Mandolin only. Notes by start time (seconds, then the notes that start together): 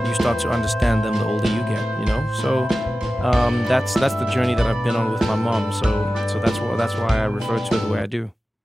Already playing: C4 C5 B5
0.19 C6
1.13 C6
1.45 B5
1.76 C5
2.06 C6
2.38 B5
2.69 C5
3.01 C6
3.33 G5
3.65 B5
3.96 E6
4.27 G5
4.59 B5
4.90 E6
5.21 G5
5.52 B5
5.84 E6
6.16 G5
6.48 B5
6.79 E6
7.09 G5
7.41 B5
7.73 E6